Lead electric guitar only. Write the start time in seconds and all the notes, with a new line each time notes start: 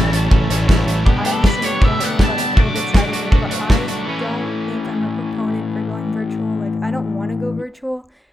Already playing: A5
1.27 A4
1.46 B4
1.64 C#5
1.85 E5
2.04 F#5
2.23 A5
2.60 D6